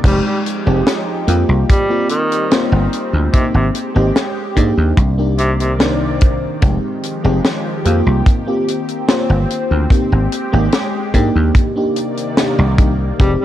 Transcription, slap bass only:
0.04 0.19 F1 medium
0.67 0.81 F1 loud
1.28 1.43 F2 loud
1.49 1.63 C2 medium
2.72 2.87 G1 medium
3.13 3.28 D2 loud
3.34 muted slap bass stroke soft
3.54 3.69 G#1 medium
3.96 4.10 G#1 loud
4.57 4.72 G#2 loud
4.77 4.92 D#2 medium
4.97 6.46 C2 medium
6.63 6.78 F1 loud
7.25 7.39 F1 loud
7.86 8.01 F2 loud
8.06 8.21 C2 medium
9.30 9.44 G1 medium
9.71 9.85 D2 loud
10.12 10.26 G#1 medium
10.53 10.67 G#1 loud
11.14 11.29 G#2 medium
11.35 11.50 D#2 medium
12.59 13.11 C2 medium
13.20 13.35 F1 medium

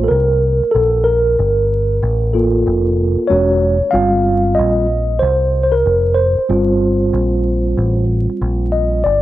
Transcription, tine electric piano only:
0.04 0.10 A4 medium
0.08 0.75 A#4 medium
0.72 1.06 A4 medium
1.04 3.36 A#4 medium
2.33 3.26 A#3 soft
2.33 3.26 F4 medium
2.33 3.26 A4 medium
3.27 3.76 G#3 soft
3.27 3.76 C#4 soft
3.27 3.76 F#4 medium
3.27 3.95 C#5 medium
3.91 4.85 G3 medium
3.91 4.86 C4 soft
3.91 4.86 F4 medium
3.91 4.58 F5 loud
4.55 5.22 D#5 medium
5.19 5.62 C5 medium
5.63 5.73 C5 medium
5.72 6.18 A#4 medium
6.15 8.03 C5 medium
6.49 9.00 G3 medium
6.49 9.01 C4 medium
6.49 9.01 F4 medium
8.72 9.02 D#5 medium
9.04 9.21 D5 medium

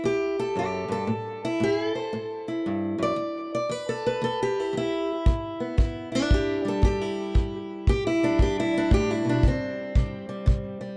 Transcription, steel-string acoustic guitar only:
0.00 0.52 E2 medium
0.00 0.39 E4 soft
0.05 0.57 G4 medium
0.39 0.91 A4 medium
0.55 0.88 F#2 medium
0.55 1.10 G4 medium
0.88 1.08 G2 medium
0.88 1.43 A4 medium
1.07 1.57 A2 medium
1.45 1.95 E4 medium
1.60 2.09 A2 medium
1.60 1.90 G#4 loud
1.90 2.48 A4 loud
1.95 3.01 C5 soft
2.13 2.62 A2 medium
2.48 3.58 E4 soft
2.66 2.98 G2 medium
2.98 3.16 F#2 medium
3.03 3.53 D5 medium
3.16 3.66 E2 medium
3.55 3.71 D5 medium
3.69 4.18 E2 medium
3.69 4.05 B4 medium
3.89 4.23 A4 medium
4.06 4.60 B4 medium
4.22 4.71 E2 medium
4.22 4.41 A4 medium
4.43 5.11 G4 medium
4.60 4.76 E4 medium
4.73 5.22 E2 medium
4.77 5.77 E4 loud
5.26 5.75 E2 medium
5.60 6.34 B3 soft
5.78 6.27 E2 medium
5.78 6.11 E4 soft
6.12 6.84 D4 loud
6.12 6.68 E4 soft
6.31 6.79 E2 medium
6.31 6.83 G4 medium
6.65 8.23 G3 soft
6.65 7.01 A4 medium
6.82 7.31 E2 medium
6.82 7.54 G4 medium
7.01 7.88 E4 loud
7.35 7.83 E2 medium
7.88 8.36 E2 medium
7.88 8.06 G4 loud
8.07 8.41 E4 medium
8.23 8.73 G3 soft
8.23 8.75 D4 medium
8.39 8.88 E2 medium
8.39 8.58 G4 medium
8.60 8.93 E4 medium
8.74 9.95 G3 soft
8.74 9.28 D4 medium
8.91 9.24 A2 medium
8.91 9.11 G4 loud
9.11 9.45 E4 medium
9.25 9.43 B2 medium
9.29 9.45 D4 medium
9.44 9.92 C3 medium
9.48 10.97 C4 medium
9.95 10.44 C3 medium
9.95 10.28 G3 medium
10.29 10.80 G3 soft
10.46 10.95 C3 medium
10.81 10.97 G3 soft

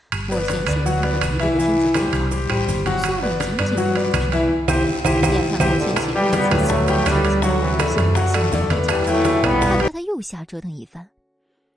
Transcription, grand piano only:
0.31 0.61 B3 medium
0.31 0.61 B4 medium
0.31 0.61 D5 medium
0.68 0.82 B3 medium
0.68 0.83 B4 medium
0.68 0.83 D5 medium
0.86 1.00 F#3 medium
0.86 1.01 F#4 medium
0.86 1.01 F#5 medium
1.03 1.33 B3 medium
1.03 1.34 B4 medium
1.03 1.34 D5 medium
1.40 1.55 E3 medium
1.40 1.55 E4 medium
1.40 1.55 E5 medium
1.58 1.88 E3 medium
1.58 1.88 E4 medium
1.58 1.88 E5 medium
1.95 2.25 G3 medium
1.95 2.25 G4 medium
1.95 2.25 C5 medium
2.31 2.46 G3 medium
2.31 2.46 G4 medium
2.31 2.47 C5 medium
2.49 2.80 G3 medium
2.49 2.80 G4 medium
2.49 2.80 C5 medium
2.86 3.16 F#3 medium
2.86 3.16 F#4 medium
2.86 3.16 F#5 medium
3.23 3.53 B3 medium
3.23 3.53 B4 medium
3.23 3.53 D5 medium
3.59 3.74 B3 medium
3.59 3.75 B4 medium
3.59 3.75 D5 medium
3.78 3.93 F#3 medium
3.78 3.93 F#4 medium
3.78 3.93 F#5 medium
3.96 4.26 B3 medium
3.96 4.26 B4 medium
3.96 4.26 D5 medium
4.32 4.47 E3 medium
4.32 4.48 E4 medium
4.32 4.48 E5 medium
4.69 4.81 E4 medium
4.69 4.81 G4 medium
4.69 4.81 C5 medium
5.06 5.17 E4 medium
5.06 5.17 G4 medium
5.06 5.17 C5 medium
5.23 5.35 E4 medium
5.23 5.35 G4 medium
5.23 5.35 C5 medium
5.60 5.72 E4 medium
5.60 5.72 G4 medium
5.60 5.72 C5 medium
6.15 6.45 G3 medium
6.15 6.45 G4 medium
6.15 6.46 G5 medium
6.52 6.82 B3 medium
6.52 6.82 B4 medium
6.52 6.82 D5 medium
6.89 7.04 G3 medium
6.89 7.04 G4 medium
6.89 7.04 G5 medium
7.07 7.36 B3 medium
7.07 7.37 B4 medium
7.07 7.37 D5 medium
7.44 7.73 F#3 medium
7.44 7.73 F#4 medium
7.44 7.73 F#5 medium
7.80 8.10 A3 medium
7.80 8.10 A4 medium
7.80 8.10 D5 medium
8.16 8.31 F#3 medium
8.16 8.31 F#4 medium
8.16 8.31 F#5 medium
8.34 8.49 A3 medium
8.34 8.49 A4 medium
8.34 8.49 D5 medium
8.53 8.68 A3 medium
8.53 8.68 A4 medium
8.53 8.68 D5 medium
8.72 9.01 B3 medium
8.72 9.01 B4 medium
8.72 9.02 D5 medium
9.08 9.37 E3 medium
9.08 9.38 E4 medium
9.08 9.38 G5 medium
9.44 9.74 B3 medium
9.44 9.74 B4 medium
9.44 9.74 D5 medium
9.80 9.88 G3 medium
9.80 9.88 G4 medium
9.80 9.88 G5 medium

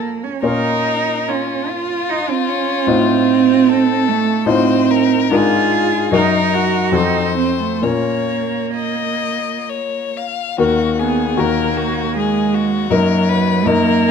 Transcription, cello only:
0.00 0.25 A#3 medium
0.24 0.44 C#4 soft
0.44 1.30 D#4 medium
1.29 1.71 C#4 soft
1.70 2.11 F4 medium
2.09 2.31 D#4 medium
2.30 2.50 C4 medium
2.49 2.88 C#4 medium
2.87 4.10 C4 medium
4.08 4.49 A3 medium
4.48 5.32 C4 medium
5.33 6.11 F4 medium
6.13 6.55 D#4 medium
6.54 6.96 F#4 medium
6.95 7.36 D#4 medium
7.37 7.59 C4 soft
7.61 7.85 A3 soft
7.84 10.16 A#3 medium
10.98 11.40 B3 medium
11.38 12.17 A#3 medium
12.15 12.90 G#3 medium
12.91 13.67 F#3 medium
13.65 14.10 A#3 medium

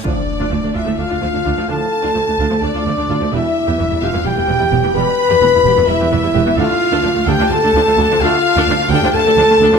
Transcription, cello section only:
0.06 0.10 D2 medium
0.40 0.45 D2 medium
0.53 0.57 D2 soft
0.64 0.69 D2 soft
0.76 0.81 D2 medium
0.87 0.92 D2 soft
0.99 1.04 D2 soft
1.11 1.16 D2 medium
1.22 1.27 D2 soft
1.35 1.40 D2 soft
1.47 1.51 D2 medium
1.59 1.63 D2 soft
1.71 1.75 D2 medium
2.05 2.10 D2 medium
2.17 2.21 D2 soft
2.28 2.33 D2 soft
2.41 2.45 D2 medium
2.51 2.56 D2 soft
2.64 2.68 D2 medium
2.75 2.80 D2 medium
2.86 2.91 D2 soft
2.98 3.03 D2 medium
3.09 3.14 D2 medium
3.21 3.26 D2 soft
3.33 3.38 E2 medium
3.68 3.73 E2 medium
3.80 3.85 E2 medium
3.92 3.97 E2 medium
4.02 4.07 E2 medium
4.14 4.19 E2 medium
4.26 4.31 E2 medium
4.38 4.42 E2 medium
4.49 4.54 E2 medium
4.61 4.66 E2 medium
4.72 4.77 E2 medium
4.85 4.89 E2 soft
4.96 5.00 E2 medium
5.31 5.35 E2 medium
5.43 5.48 E2 medium
5.54 5.59 E2 medium
5.66 5.71 E2 medium
5.78 5.82 E2 medium
5.88 5.93 E2 medium
6.01 6.05 E2 medium
6.12 6.17 E2 medium
6.24 6.29 E2 medium
6.36 6.40 E2 medium
6.48 6.52 E2 medium
6.58 6.63 D2 loud
6.93 6.98 D2 medium
7.05 7.09 D2 medium
7.17 7.21 D2 medium
7.28 7.32 D2 loud
7.40 7.44 D2 medium
7.52 7.56 D2 medium
7.63 7.68 D2 medium
7.74 7.79 D2 medium
7.86 7.91 D2 medium
7.97 8.02 D2 medium
8.09 8.14 D2 medium
8.21 8.26 D2 loud
8.56 8.61 D2 loud
8.68 8.72 D2 medium
8.79 8.83 D2 medium
8.90 8.94 D2 loud
9.03 9.07 D2 medium
9.14 9.19 D2 medium
9.25 9.30 D2 loud
9.37 9.42 D2 medium
9.49 9.53 D2 medium
9.59 9.64 D2 loud
9.71 9.76 D2 medium

